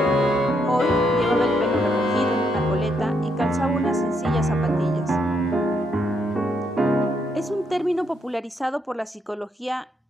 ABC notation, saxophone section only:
X:1
M:4/4
L:1/8
Q:"Swing" 1/4=143
K:Abdor
V:1 name="Saxophone section"
[CFAd]2 z [A,=DFc]2 [A,DFB] [A,DFc] [B,EG=c]- | [B,EG=c]6 z2 | z8 | z8 |
z8 |]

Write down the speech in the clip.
Hoy llevaba el pelo recogido en una coleta y calzaba unas sencillas zapatillas. Es un término popularizado por la psicología,